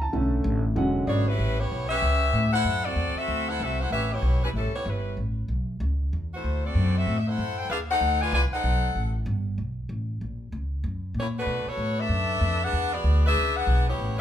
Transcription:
Already playing: upright bass C#2
0.02 upright piano A5
0.13 upright bass B1, upright piano D3 A3 C#4
0.44 upright bass A1
0.76 upright bass E1, upright piano D3 F#3 G#3 C#4 F#5
1.07 upright bass G#1, saxophone section B3 F#4 G#4 C#5, upright piano D5
1.27 saxophone section G3 C#4 E4 B4
1.39 upright bass A1
1.58 saxophone section B3 E4 G4 C#5
1.72 upright bass B1
1.89 saxophone section C#4 G4 B4 E5
2.02 upright bass C#2
2.33 upright bass A2
2.53 saxophone section E4 A4 C5 F#5
2.64 upright bass F#2
2.85 saxophone section C4 F#4 A4 D5
2.96 upright bass E2
3.15 saxophone section C4 F#4 A4 E5, muted upright bass stroke
3.28 upright bass D2
3.49 saxophone section E4 A4 C5 F#5
3.60 upright bass C2, saxophone section C4 F#4 A4 E5
3.81 saxophone section E4 A4 C5 F#5
3.90 upright bass A1, saxophone section C#4 G4 B4 E5
4.12 saxophone section B3 E4 G4 C#5
4.22 upright bass B1
4.44 saxophone section G3 C#4 E4 B4
4.53 upright bass A1, saxophone section G3 C#4 E4 A4
4.73 saxophone section B3 E4 G4 C#5, muted upright bass stroke
4.86 upright bass G1, saxophone section G3 C#4 E4 B4
5.17 upright bass A1
5.48 upright bass B1
5.80 upright bass C#2
6.13 upright bass E2
6.34 saxophone section A3 E4 F#4 C5
6.44 upright bass D2
6.65 saxophone section C4 F#4 A4 D5
6.75 upright bass F#2
6.97 saxophone section C4 F#4 A4 E5
7.07 upright bass A2
7.19 saxophone section E5
7.28 saxophone section E4 A4 C5 F#5
7.38 upright bass F#2
7.58 saxophone section E4 A4 C5 G5
7.69 upright bass D#2, saxophone section D4 G#4 B4 F5
7.91 saxophone section D#4 A4 C5 F#5
8.01 upright bass D2
8.22 saxophone section F4 B4 D5 G#5
8.32 upright bass C2, saxophone section F4 B4 D5 G#5
8.51 saxophone section D#4 A4 C5 F#5, muted upright bass stroke
8.64 upright bass B1
8.95 upright bass A1
9.26 upright bass G1
9.58 upright bass B1
9.89 upright bass A1
10.21 upright bass A#1
10.52 upright bass C#2
10.84 upright bass F#2
11.14 upright bass A#2
11.19 saxophone section A#3 E4 G4 C#5
11.39 saxophone section A3 D4 F#4 B4
11.46 upright bass B2
11.66 saxophone section B3 F#4 A4 C#5, muted upright bass stroke
11.77 upright bass A2
12.00 saxophone section D4 A4 B4 E5
12.09 upright bass F#2
12.41 upright bass F2
12.63 saxophone section D4 G#4 B4 F#5
12.73 upright bass E2
12.93 saxophone section B3 F#4 G#4 D5
13.04 upright bass D2
13.26 saxophone section D4 G#4 B4 E5
13.36 upright bass C#2
13.56 saxophone section D4 G#4 B4 F#5
13.67 upright bass B1
13.88 saxophone section B3 E4 G4 C#5
13.98 upright bass A1

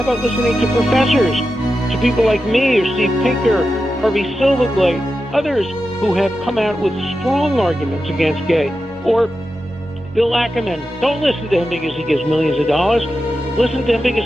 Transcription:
Already playing: double bass section G#1, cello section G#2, viola section B3 D#4, violin section F#4 D#5 D#6
0.73 violin section C#6
1.59 double bass section B1, cello section B2, viola section B3 D#4, violin section F#4 D#5 B5
2.47 double bass section C#2, cello section C#3, viola section C#4 F#4, violin section F#4 C#5 A#5
3.88 violin section D#4
4.36 double bass section C#2, cello section C#3, viola section C#4 F4, violin section C#4 G#4 C#5
5.32 double bass section F#1, cello section F#2, viola section C#4 F#4, violin section A#4 C#5
6.61 violin section G#4
7.02 violin section F#4
7.81 violin section D#4 E5, viola section A#4
8.64 violin section C#4
10.27 double bass section B1, cello section B2, violin section D#4 D#5, viola section D#4 B4
11.50 violin section F#4
11.94 violin section B4
12.75 double bass section C#2, cello section C#3, violin section A#4 F5
13.94 violin section G#4

